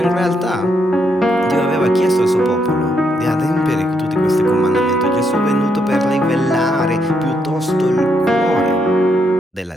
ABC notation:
X:1
M:4/4
L:1/8
Q:1/4=102
K:C#mix
V:1 name="Grand piano"
E, z F, C A, C F, z | B, D, D D, D, z F, B, | B, C G, z C =E, =E E, | D, z F, C A, C F, z |]